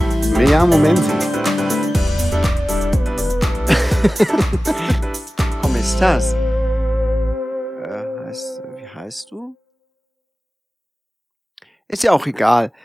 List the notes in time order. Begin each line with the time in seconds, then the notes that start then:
Already playing: A1 E4 E5 G6
0.11 closed hi-hat, cabasa
0.22 A3 A4, open hi-hat, cabasa
0.35 A1 A2 G3 C4 E4 G4, closed hi-hat, cabasa
0.47 C5 C6, kick, clap, closed hi-hat, ride, cabasa
0.60 kick, closed hi-hat, cabasa
0.72 A2 G3 C4 D4 E4 G4 D5, open hi-hat, cabasa
0.84 closed hi-hat, cabasa
0.96 A3 A4, closed hi-hat, ride, cabasa
1.09 A2 G3 C4 E4 A4, closed hi-hat, cabasa
1.20 C5 C6, clap, open hi-hat, cabasa
1.33 A2 G3 C4 E4 B4, closed hi-hat, cabasa
1.46 G3 D4 G4 D5, clap, closed hi-hat, ride, cabasa
1.58 A2 G3 C4 E4 B4, closed hi-hat, cabasa
1.70 G3 A3 C4 E4 A4 B4, open hi-hat, cabasa
1.83 closed hi-hat, cabasa
1.95 E2 G3 D4 E4 B4 D5, kick, closed hi-hat, crash, impact, cabasa
2.07 closed hi-hat
2.19 B3, open hi-hat, cabasa
2.31 E2 G3 D4 E4 A4, closed hi-hat, cabasa
2.44 D5, kick, clap, closed hi-hat, cabasa
2.57 closed hi-hat
2.68 E1 G3 D4 E4 A4, open hi-hat, cabasa
2.81 closed hi-hat, cabasa
2.93 B3 B4, kick, closed hi-hat, cabasa
3.06 G3 D4 E4 B4, closed hi-hat
3.18 E1 D5, open hi-hat, cabasa
3.30 closed hi-hat, cabasa
3.42 G3 D4 E4 A4, kick, clap, closed hi-hat, cabasa
3.55 B1, closed hi-hat
3.67 B3, open hi-hat, cabasa
3.79 closed hi-hat, cabasa
3.91 G3 D4 E4 B4, kick, closed hi-hat, cabasa
4.04 closed hi-hat
4.16 open hi-hat, cabasa
4.28 G3 D4 E4 A4, closed hi-hat, cabasa
4.40 kick, clap, closed hi-hat, cabasa
4.53 kick, closed hi-hat
4.65 G3 D4 E4 A4, open hi-hat, cabasa
4.77 closed hi-hat, cabasa
4.90 kick, closed hi-hat, cabasa
5.02 G3 D4 E4 B4, closed hi-hat
5.14 open hi-hat, cabasa
5.27 closed hi-hat, cabasa
5.39 G3 D4 E4 A4, kick, clap, closed hi-hat, cabasa
5.52 closed hi-hat
5.63 A1 G3 C4 E4 A4 C5, kick, crash, cabasa
5.76 cabasa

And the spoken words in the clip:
Me llamo Menzi. Hä? ¿Cómo estás? Äh, heißt, wie heißt du? Ist ja auch egal.